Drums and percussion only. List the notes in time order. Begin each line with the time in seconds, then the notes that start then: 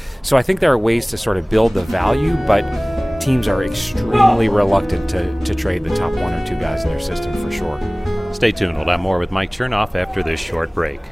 1.51 snare
1.64 snare
1.75 snare
1.88 snare
2.00 kick, cross-stick, snare
2.24 snare
2.48 snare
2.72 kick, cross-stick, snare
2.97 kick, snare
3.21 snare
3.45 cross-stick, snare
3.70 kick, snare
3.93 kick, snare
4.18 cross-stick, snare
4.42 snare
4.66 kick, snare
4.91 kick, cross-stick, snare
5.15 snare
5.40 snare
5.64 kick, snare
5.87 kick, cross-stick, snare
6.12 snare
6.36 snare
6.60 kick, cross-stick, snare
6.84 kick, snare
7.09 snare
7.33 cross-stick, snare
7.57 kick, snare
7.81 kick, snare
8.05 cross-stick, snare
8.29 snare
8.53 kick, snare
8.77 kick, cross-stick, snare
9.01 snare
9.26 snare
9.50 kick, snare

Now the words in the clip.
So I think there are ways to sort of build the value, but teams are extremely reluctant to, to trade the top one or two guys in their system for sure. Stay tuned. We'll have more with Mike Chernoff after this short break.